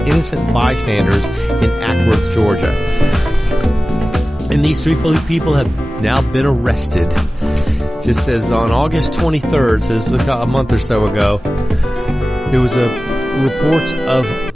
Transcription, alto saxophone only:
0.00 0.34 F#4 loud
0.62 0.88 A4 loud
0.87 1.39 G4 medium
1.37 1.62 A#4 loud
1.63 1.89 A#4 loud
1.88 2.14 C5 loud
2.13 2.65 A#4 loud
2.63 3.15 A4 loud
3.14 3.66 G4 medium
3.64 4.40 F#4 medium
11.96 12.73 F#4 medium
12.71 12.98 A4 loud
12.96 13.49 G4 loud
13.47 13.72 B4 loud
13.72 13.99 C5 loud
13.97 14.22 B4 loud
14.23 14.49 A4 loud

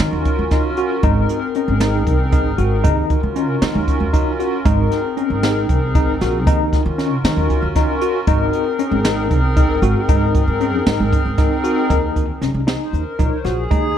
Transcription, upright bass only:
0.13 0.22 D#2 medium
0.39 0.58 D#2 medium
1.03 1.23 G#1 loud
1.68 2.07 G#1 medium
2.07 2.46 C2 medium
2.46 2.55 G#1 medium
2.58 2.86 G#1 medium
2.84 3.14 D#2 medium
3.23 3.49 D#3 medium
3.49 3.59 C3 medium
3.62 3.72 D#3 medium
3.75 3.85 D#2 medium
4.00 4.20 D#2 medium
4.65 4.85 G#1 loud
5.30 5.69 G#1 medium
5.69 6.07 C2 medium
6.07 6.17 G#1 medium
6.21 6.47 A#1 medium
6.47 6.76 D#2 medium
6.86 7.12 D#3 medium
7.12 7.21 C3 medium
7.24 7.34 D#3 medium
7.37 7.47 D#2 medium
7.62 7.82 D#2 medium
8.27 8.47 G#1 medium
8.91 9.31 G#1 medium
9.31 9.69 C2 medium
9.69 9.79 G#1 medium
9.82 9.92 G#1 medium
10.09 10.38 G#1 medium
10.48 10.74 G#2 medium
10.74 10.83 F2 medium
10.87 10.96 G#2 medium
11.00 11.10 G#1 medium
11.26 11.45 G#1 medium
11.90 12.29 D#2 medium
12.42 12.51 C2 medium
12.54 12.74 C2 medium
12.93 13.03 D#2 medium
13.20 13.29 A#1 medium
13.45 13.64 A#1 medium
13.71 13.91 D#2 medium

